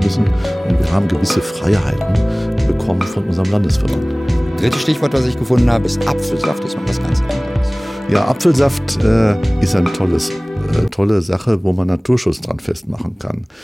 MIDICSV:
0, 0, Header, 1, 6, 480
1, 0, Start_track
1, 0, Tempo, 857143
1, 1203, Time_signature, 4, 2, 24, 8
1, 6091, End_track
2, 0, Start_track
2, 0, Title_t, "Kalimba"
2, 0, Program_c, 0, 108
2, 0, Note_on_c, 0, 71, 89
2, 225, Note_off_c, 0, 71, 0
2, 249, Note_on_c, 0, 73, 93
2, 614, Note_off_c, 0, 73, 0
2, 643, Note_on_c, 0, 69, 83
2, 722, Note_off_c, 0, 69, 0
2, 731, Note_on_c, 0, 71, 86
2, 1126, Note_on_c, 0, 76, 96
2, 1130, Note_off_c, 0, 71, 0
2, 2867, Note_off_c, 0, 76, 0
2, 3365, Note_on_c, 0, 71, 103
2, 4085, Note_on_c, 0, 74, 106
2, 4106, Note_off_c, 0, 71, 0
2, 5044, Note_on_c, 0, 71, 89
2, 5073, Note_off_c, 0, 74, 0
2, 5501, Note_off_c, 0, 71, 0
2, 5525, Note_on_c, 0, 67, 68
2, 6091, Note_off_c, 0, 67, 0
2, 6091, End_track
3, 0, Start_track
3, 0, Title_t, "Tine electric piano"
3, 0, Program_c, 1, 4
3, 0, Control_c, 1, 64, 127
3, 0, Note_on_c, 1, 52, 72
3, 0, Note_on_c, 1, 61, 44
3, 0, Note_on_c, 1, 62, 69
3, 0, Note_on_c, 1, 66, 66
3, 0, Note_on_c, 1, 67, 83
3, 0, Note_on_c, 1, 69, 55
3, 1166, Note_off_c, 1, 52, 0
3, 1171, Note_off_c, 1, 62, 0
3, 1177, Note_off_c, 1, 66, 0
3, 1183, Note_off_c, 1, 67, 0
3, 1192, Note_on_c, 1, 57, 61
3, 1201, Note_on_c, 1, 64, 56
3, 1212, Note_off_c, 1, 61, 0
3, 1212, Control_c, 1, 64, 0
3, 1213, Note_on_c, 1, 67, 64
3, 1217, Note_off_c, 1, 69, 0
3, 1222, Note_on_c, 1, 72, 68
3, 1323, Control_c, 1, 64, 127
3, 2138, Note_off_c, 1, 57, 0
3, 2143, Note_off_c, 1, 64, 0
3, 2147, Note_on_c, 1, 50, 73
3, 2149, Note_off_c, 1, 67, 0
3, 2154, Note_off_c, 1, 72, 0
3, 2155, Note_on_c, 1, 60, 68
3, 2163, Note_on_c, 1, 64, 71
3, 2170, Control_c, 1, 64, 0
3, 2172, Note_on_c, 1, 65, 55
3, 2180, Note_on_c, 1, 71, 83
3, 2207, Note_on_c, 1, 66, 73
3, 2213, Note_off_c, 1, 65, 0
3, 2275, Control_c, 1, 64, 127
3, 3096, Note_off_c, 1, 50, 0
3, 3100, Note_off_c, 1, 60, 0
3, 3104, Note_off_c, 1, 64, 0
3, 3113, Note_off_c, 1, 71, 0
3, 3114, Note_on_c, 1, 55, 77
3, 3125, Note_on_c, 1, 62, 71
3, 3126, Note_off_c, 1, 66, 0
3, 3131, Control_c, 1, 64, 0
3, 3135, Note_on_c, 1, 64, 64
3, 3147, Note_on_c, 1, 71, 84
3, 3237, Control_c, 1, 64, 127
3, 5016, Note_off_c, 1, 55, 0
3, 5022, Note_off_c, 1, 62, 0
3, 5027, Note_off_c, 1, 64, 0
3, 5028, Note_on_c, 1, 52, 68
3, 5033, Note_off_c, 1, 71, 0
3, 5037, Note_on_c, 1, 59, 59
3, 5049, Note_on_c, 1, 62, 56
3, 5051, Control_c, 1, 64, 0
3, 5060, Note_on_c, 1, 67, 73
3, 5137, Control_c, 1, 64, 127
3, 5976, Note_off_c, 1, 52, 0
3, 5981, Note_off_c, 1, 59, 0
3, 5987, Note_off_c, 1, 62, 0
3, 5993, Note_off_c, 1, 67, 0
3, 6000, Note_on_c, 1, 45, 69
3, 6010, Control_c, 1, 64, 0
3, 6011, Note_on_c, 1, 55, 54
3, 6022, Note_on_c, 1, 61, 58
3, 6034, Note_on_c, 1, 69, 55
3, 6064, Note_off_c, 1, 69, 0
3, 6071, Note_on_c, 1, 70, 72
3, 6091, Note_off_c, 1, 45, 0
3, 6091, Note_off_c, 1, 55, 0
3, 6091, Note_off_c, 1, 61, 0
3, 6091, Note_off_c, 1, 70, 0
3, 6091, End_track
4, 0, Start_track
4, 0, Title_t, "String section"
4, 0, Program_c, 2, 48
4, 0, Note_on_c, 2, 52, 76
4, 0, Note_on_c, 2, 59, 71
4, 0, Note_on_c, 2, 62, 68
4, 0, Note_on_c, 2, 64, 77
4, 0, Note_on_c, 2, 78, 69
4, 1180, Note_off_c, 2, 59, 0
4, 1181, Note_off_c, 2, 62, 0
4, 1182, Note_off_c, 2, 52, 0
4, 1182, Note_off_c, 2, 78, 0
4, 1200, Note_on_c, 2, 60, 67
4, 1202, Note_on_c, 2, 57, 75
4, 2138, Note_off_c, 2, 64, 0
4, 2153, Note_off_c, 2, 57, 0
4, 2165, Note_on_c, 2, 57, 73
4, 2165, Note_on_c, 2, 71, 70
4, 2166, Note_on_c, 2, 50, 74
4, 2166, Note_on_c, 2, 64, 71
4, 2166, Note_on_c, 2, 66, 90
4, 3103, Note_off_c, 2, 60, 0
4, 3111, Note_off_c, 2, 64, 0
4, 3113, Note_off_c, 2, 71, 0
4, 3115, Note_off_c, 2, 50, 0
4, 3115, Note_off_c, 2, 57, 0
4, 3115, Note_off_c, 2, 66, 0
4, 3116, Note_on_c, 2, 69, 69
4, 3118, Note_on_c, 2, 62, 69
4, 3118, Note_on_c, 2, 64, 70
4, 3119, Note_on_c, 2, 55, 71
4, 3120, Note_on_c, 2, 71, 79
4, 5021, Note_off_c, 2, 64, 0
4, 5021, Note_off_c, 2, 69, 0
4, 5022, Note_off_c, 2, 55, 0
4, 5022, Note_off_c, 2, 71, 0
4, 5038, Note_on_c, 2, 52, 75
4, 5039, Note_on_c, 2, 59, 73
4, 5039, Note_on_c, 2, 78, 72
4, 5041, Note_on_c, 2, 67, 83
4, 5978, Note_off_c, 2, 62, 0
4, 5991, Note_off_c, 2, 52, 0
4, 5991, Note_off_c, 2, 78, 0
4, 5992, Note_off_c, 2, 59, 0
4, 5997, Note_on_c, 2, 57, 80
4, 5999, Note_on_c, 2, 61, 72
4, 6091, Note_off_c, 2, 57, 0
4, 6091, Note_off_c, 2, 61, 0
4, 6091, Note_off_c, 2, 67, 0
4, 6091, End_track
5, 0, Start_track
5, 0, Title_t, "Fingered electric bass"
5, 0, Program_c, 3, 33
5, 6, Note_on_c, 3, 42, 89
5, 702, Note_off_c, 3, 42, 0
5, 965, Note_on_c, 3, 31, 83
5, 1191, Note_off_c, 3, 31, 0
5, 1204, Note_on_c, 3, 33, 104
5, 1430, Note_off_c, 3, 33, 0
5, 1446, Note_on_c, 3, 30, 89
5, 1587, Note_off_c, 3, 30, 0
5, 2070, Note_on_c, 3, 31, 94
5, 2165, Note_on_c, 3, 38, 109
5, 2174, Note_off_c, 3, 31, 0
5, 2391, Note_off_c, 3, 38, 0
5, 2401, Note_on_c, 3, 40, 86
5, 2629, Note_off_c, 3, 40, 0
5, 2885, Note_on_c, 3, 38, 80
5, 3026, Note_off_c, 3, 38, 0
5, 3125, Note_on_c, 3, 31, 99
5, 3582, Note_off_c, 3, 31, 0
5, 3842, Note_on_c, 3, 35, 90
5, 4540, Note_off_c, 3, 35, 0
5, 4802, Note_on_c, 3, 30, 76
5, 5041, Note_off_c, 3, 30, 0
5, 5041, Note_on_c, 3, 28, 98
5, 5269, Note_off_c, 3, 28, 0
5, 5284, Note_on_c, 3, 30, 80
5, 5426, Note_off_c, 3, 30, 0
5, 5915, Note_on_c, 3, 31, 88
5, 5999, Note_off_c, 3, 31, 0
5, 6005, Note_on_c, 3, 33, 109
5, 6091, Note_off_c, 3, 33, 0
5, 6091, End_track
6, 0, Start_track
6, 0, Title_t, "Drums"
6, 11, Note_on_c, 9, 42, 67
6, 67, Note_off_c, 9, 42, 0
6, 149, Note_on_c, 9, 36, 81
6, 205, Note_off_c, 9, 36, 0
6, 251, Note_on_c, 9, 42, 71
6, 307, Note_off_c, 9, 42, 0
6, 392, Note_on_c, 9, 36, 100
6, 448, Note_off_c, 9, 36, 0
6, 487, Note_on_c, 9, 42, 64
6, 543, Note_off_c, 9, 42, 0
6, 729, Note_on_c, 9, 37, 99
6, 730, Note_on_c, 9, 42, 76
6, 785, Note_off_c, 9, 37, 0
6, 786, Note_off_c, 9, 42, 0
6, 971, Note_on_c, 9, 42, 63
6, 1027, Note_off_c, 9, 42, 0
6, 1203, Note_on_c, 9, 36, 104
6, 1208, Note_on_c, 9, 42, 81
6, 1259, Note_off_c, 9, 36, 0
6, 1264, Note_off_c, 9, 42, 0
6, 1444, Note_on_c, 9, 36, 88
6, 1453, Note_on_c, 9, 42, 61
6, 1500, Note_off_c, 9, 36, 0
6, 1509, Note_off_c, 9, 42, 0
6, 1686, Note_on_c, 9, 37, 101
6, 1696, Note_on_c, 9, 42, 75
6, 1742, Note_off_c, 9, 37, 0
6, 1752, Note_off_c, 9, 42, 0
6, 1931, Note_on_c, 9, 42, 59
6, 1987, Note_off_c, 9, 42, 0
6, 2069, Note_on_c, 9, 36, 80
6, 2125, Note_off_c, 9, 36, 0
6, 2173, Note_on_c, 9, 42, 72
6, 2229, Note_off_c, 9, 42, 0
6, 2399, Note_on_c, 9, 36, 86
6, 2404, Note_on_c, 9, 42, 66
6, 2455, Note_off_c, 9, 36, 0
6, 2460, Note_off_c, 9, 42, 0
6, 2648, Note_on_c, 9, 37, 95
6, 2649, Note_on_c, 9, 42, 81
6, 2704, Note_off_c, 9, 37, 0
6, 2705, Note_off_c, 9, 42, 0
6, 2890, Note_on_c, 9, 42, 65
6, 2946, Note_off_c, 9, 42, 0
6, 3122, Note_on_c, 9, 36, 107
6, 3126, Note_on_c, 9, 42, 82
6, 3178, Note_off_c, 9, 36, 0
6, 3182, Note_off_c, 9, 42, 0
6, 3370, Note_on_c, 9, 42, 64
6, 3426, Note_off_c, 9, 42, 0
6, 3605, Note_on_c, 9, 37, 104
6, 3614, Note_on_c, 9, 42, 73
6, 3661, Note_off_c, 9, 37, 0
6, 3670, Note_off_c, 9, 42, 0
6, 3849, Note_on_c, 9, 42, 60
6, 3905, Note_off_c, 9, 42, 0
6, 3988, Note_on_c, 9, 36, 85
6, 4044, Note_off_c, 9, 36, 0
6, 4092, Note_on_c, 9, 42, 68
6, 4148, Note_off_c, 9, 42, 0
6, 4232, Note_on_c, 9, 36, 90
6, 4288, Note_off_c, 9, 36, 0
6, 4324, Note_on_c, 9, 42, 62
6, 4380, Note_off_c, 9, 42, 0
6, 4565, Note_on_c, 9, 37, 103
6, 4566, Note_on_c, 9, 42, 79
6, 4621, Note_off_c, 9, 37, 0
6, 4622, Note_off_c, 9, 42, 0
6, 4808, Note_on_c, 9, 42, 63
6, 4864, Note_off_c, 9, 42, 0
6, 5041, Note_on_c, 9, 36, 110
6, 5045, Note_on_c, 9, 42, 86
6, 5097, Note_off_c, 9, 36, 0
6, 5101, Note_off_c, 9, 42, 0
6, 5282, Note_on_c, 9, 36, 89
6, 5288, Note_on_c, 9, 42, 68
6, 5338, Note_off_c, 9, 36, 0
6, 5344, Note_off_c, 9, 42, 0
6, 5522, Note_on_c, 9, 37, 94
6, 5532, Note_on_c, 9, 42, 71
6, 5578, Note_off_c, 9, 37, 0
6, 5588, Note_off_c, 9, 42, 0
6, 5770, Note_on_c, 9, 42, 66
6, 5826, Note_off_c, 9, 42, 0
6, 6011, Note_on_c, 9, 42, 67
6, 6067, Note_off_c, 9, 42, 0
6, 6091, End_track
0, 0, End_of_file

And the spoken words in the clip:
müssen und wir haben gewisse Freiheiten bekommen von unserem Landesverband. Drittes Stichwort, was ich gefunden habe, ist Apfelsaft. Das ist mal was ganz anderes. Ja, Apfelsaft äh, ist ein tolles, äh, tolle Sache, wo man Naturschutz dran festmachen kann.